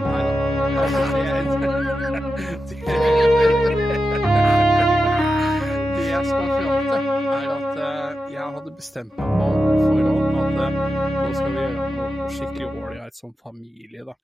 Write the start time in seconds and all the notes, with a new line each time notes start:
Already playing: C#4
0.04 C#2 C#4
1.45 C#4
2.85 C#2 A#4
3.76 G#4
4.24 G#2 F4
5.18 D#4
5.66 C#4
9.15 C#2 C#4
9.25 G#2
9.32 F3
9.39 G#3
9.46 C#4
9.53 D#4